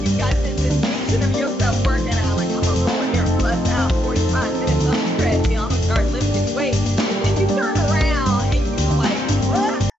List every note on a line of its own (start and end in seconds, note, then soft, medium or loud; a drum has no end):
0.00 1.81 G3 medium
0.00 1.31 A#3 medium
0.00 1.81 A#3 medium
0.00 5.92 C4 medium
0.00 1.31 D4 medium
0.00 1.31 G4 medium
0.00 1.31 D5 loud
0.06 0.15 G2 medium
0.06 0.15 G3 loud
0.06 closed hi-hat loud
0.19 0.28 G1 medium
0.19 0.31 A#3 medium
0.19 closed hi-hat medium
0.31 0.37 D4 loud
0.31 kick loud
0.31 closed hi-hat medium
0.44 0.53 G3 medium
0.44 closed hi-hat soft
0.57 0.67 D2 medium
0.57 0.66 A#3 medium
0.57 closed hi-hat medium
0.70 0.79 D2 medium
0.70 0.79 D4 loud
0.70 closed hi-hat medium
0.83 0.92 G3 loud
0.83 snare loud
0.83 closed hi-hat medium
0.95 1.08 A#3 medium
0.95 closed hi-hat soft
1.08 1.18 G1 medium
1.08 1.14 D4 loud
1.08 closed hi-hat loud
1.21 1.31 G1 medium
1.21 1.30 G3 medium
1.21 closed hi-hat medium
1.34 1.82 A#3 medium
1.34 1.43 A#3 medium
1.34 1.82 D4 medium
1.34 1.82 G4 medium
1.34 1.82 D5 medium
1.34 closed hi-hat medium
1.47 1.56 D4 loud
1.47 closed hi-hat soft
1.59 1.69 G1 medium
1.59 1.68 G3 loud
1.59 closed hi-hat medium
1.72 1.82 G1 medium
1.72 1.85 A#3 medium
1.72 closed hi-hat medium
1.85 5.92 F3 medium
1.85 3.36 A3 medium
1.85 1.91 C4 loud
1.85 3.36 D#4 medium
1.85 5.92 D#4 medium
1.85 3.36 F4 medium
1.85 5.92 A4 medium
1.85 3.36 C5 loud
1.85 kick loud
1.85 closed hi-hat medium
1.98 2.07 F3 medium
1.98 closed hi-hat soft
2.11 2.20 F1 medium
2.11 2.20 A3 medium
2.11 closed hi-hat loud
2.24 2.33 F1 medium
2.24 2.33 C4 medium
2.24 closed hi-hat medium
2.37 2.45 F3 loud
2.37 closed hi-hat medium
2.49 2.62 A3 medium
2.49 closed hi-hat soft
2.62 2.72 F1 medium
2.62 2.67 C4 loud
2.62 closed hi-hat loud
2.75 2.85 F1 medium
2.75 2.84 F3 medium
2.75 closed hi-hat medium
2.87 2.97 A3 medium
2.87 snare loud
2.87 closed hi-hat medium
3.01 3.09 C4 loud
3.01 closed hi-hat soft
3.13 3.23 F1 medium
3.13 3.22 F3 loud
3.13 closed hi-hat medium
3.26 3.36 F1 medium
3.26 3.39 A3 medium
3.26 closed hi-hat medium
3.39 3.87 A3 medium
3.39 3.44 C4 loud
3.39 3.87 D#4 medium
3.39 3.87 F4 medium
3.39 3.87 C5 medium
3.39 kick medium
3.39 closed hi-hat medium
3.52 3.61 F3 medium
3.52 closed hi-hat soft
3.65 3.74 F1 medium
3.65 3.74 A3 medium
3.65 closed hi-hat loud
3.78 3.87 F1 medium
3.78 3.86 C4 loud
3.78 closed hi-hat medium
3.90 3.99 F3 loud
3.90 5.16 A3 medium
3.90 5.16 D#4 medium
3.90 5.16 F4 medium
3.90 5.16 C5 loud
3.90 kick loud
3.90 closed hi-hat medium
4.03 4.15 A3 medium
4.03 closed hi-hat soft
4.16 4.26 F2 medium
4.16 4.21 C4 loud
4.16 closed hi-hat medium
4.29 4.38 F1 medium
4.29 4.38 F3 medium
4.29 closed hi-hat medium
4.42 4.50 A3 medium
4.42 closed hi-hat medium
4.54 4.63 C4 loud
4.54 closed hi-hat soft
4.67 4.77 D2 medium
4.67 4.76 F3 loud
4.67 closed hi-hat medium
4.80 4.90 D2 medium
4.80 4.92 A3 medium
4.80 closed hi-hat medium
4.93 4.98 C4 loud
4.93 snare loud
4.93 closed hi-hat medium
5.06 5.15 F3 medium
5.06 closed hi-hat soft
5.19 5.28 F1 medium
5.19 5.27 A3 medium
5.19 5.28 A3 medium
5.19 5.28 D#4 medium
5.19 5.28 F4 medium
5.19 5.28 A4 medium
5.19 closed hi-hat medium
5.31 5.41 F1 medium
5.31 5.93 A3 loud
5.31 5.40 C4 loud
5.31 5.93 D#4 medium
5.31 5.93 F4 medium
5.31 5.93 A4 loud
5.31 closed hi-hat medium
5.44 5.53 F3 loud
5.44 kick loud
5.44 closed hi-hat medium
5.57 5.69 A3 medium
5.57 closed hi-hat soft
5.70 5.79 F1 medium
5.70 5.75 C4 loud
5.70 closed hi-hat medium
5.82 5.92 F1 medium
5.82 5.92 F3 medium
5.82 closed hi-hat medium
5.96 6.04 G3 loud
5.96 7.46 A#3 medium
5.96 9.90 A#3 medium
5.96 7.46 D4 medium
5.96 7.99 D4 medium
5.96 7.46 G4 medium
5.96 9.90 G4 medium
5.96 7.46 D5 loud
5.96 kick loud
5.96 closed hi-hat medium
6.08 6.21 A#3 medium
6.08 closed hi-hat soft
6.21 6.31 G1 medium
6.21 6.27 D4 loud
6.21 closed hi-hat medium
6.34 6.43 G1 medium
6.34 6.43 G3 medium
6.34 closed hi-hat medium
6.47 6.56 A#3 medium
6.47 closed hi-hat medium
6.59 6.68 D4 loud
6.59 closed hi-hat soft
6.72 6.82 G1 medium
6.72 6.81 G3 loud
6.72 closed hi-hat medium
6.85 6.95 G1 medium
6.85 6.98 A#3 medium
6.85 closed hi-hat medium
6.97 7.03 D4 loud
6.97 snare loud
6.97 closed hi-hat medium
7.10 7.20 G3 medium
7.10 closed hi-hat soft
7.24 7.33 G1 medium
7.24 7.33 A#3 medium
7.24 closed hi-hat medium
7.36 7.46 G1 medium
7.36 7.45 D4 loud
7.36 closed hi-hat medium
7.48 7.58 G3 loud
7.48 7.98 A#3 medium
7.48 7.98 D4 medium
7.48 7.98 G4 medium
7.48 7.98 D5 medium
7.48 closed hi-hat medium
7.62 7.75 A#3 medium
7.62 closed hi-hat soft
7.75 7.85 G1 medium
7.75 7.80 D4 loud
7.75 closed hi-hat medium
7.88 7.97 G1 medium
7.88 7.97 G3 medium
7.88 closed hi-hat medium
8.01 8.10 A#3 medium
8.01 9.52 A#3 medium
8.01 9.90 C4 medium
8.01 9.52 D4 medium
8.01 9.52 G4 medium
8.01 9.52 D5 loud
8.01 kick loud
8.01 closed hi-hat medium
8.14 8.22 D4 loud
8.14 closed hi-hat soft
8.26 8.36 G2 medium
8.26 8.35 G3 loud
8.26 closed hi-hat medium
8.39 8.49 G1 medium
8.39 8.51 A#3 medium
8.39 closed hi-hat medium
8.52 8.57 D4 loud
8.52 kick loud
8.52 closed hi-hat medium
8.65 8.74 G3 medium
8.65 closed hi-hat soft
8.78 8.87 D2 medium
8.78 8.86 A#3 medium
8.78 closed hi-hat medium
8.91 9.00 D2 medium
8.91 8.99 D4 loud
8.91 closed hi-hat medium
9.03 9.12 G3 loud
9.03 snare loud
9.03 closed hi-hat medium
9.16 9.28 A#3 medium
9.16 closed hi-hat soft
9.28 9.38 G1 medium
9.28 9.34 D4 loud
9.28 closed hi-hat loud
9.42 9.51 G1 medium
9.42 9.51 G3 medium
9.42 closed hi-hat medium
9.55 9.90 A#3 medium
9.55 9.63 A#3 medium
9.55 9.90 D4 medium
9.55 9.90 G4 medium
9.55 9.90 D5 medium
9.55 closed hi-hat medium
9.67 9.76 D4 loud
9.67 closed hi-hat soft
9.80 9.90 G1 medium
9.80 9.89 G3 loud
9.80 closed hi-hat medium